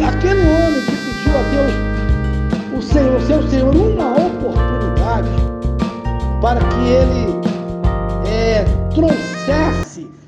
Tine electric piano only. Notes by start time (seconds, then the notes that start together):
Already playing: G#3 D#4 A#4 C5 G5
1.25 G#3 D#4 G4 A#4
1.30 D#5
2.90 A#3 F4 A4 C5
2.95 C#5
3.01 D5
3.97 A#3 F4 A4 C5
4.01 F5
4.54 A#3 F4 A4 C5
4.59 D5
5.80 A#5 D6
6.05 G5 A#5
6.46 D5 F5
6.60 F3 F4 G4 A#4
6.64 D5
6.71 D#5
7.83 F3 F4 G4 A#4
7.87 D#5
9.48 F3 F4 G4 A#4
9.53 C5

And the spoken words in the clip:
aquele homem que pediu a Deus, o Senhor, seu Senhor, uma oportunidade para que ele é, trouxesse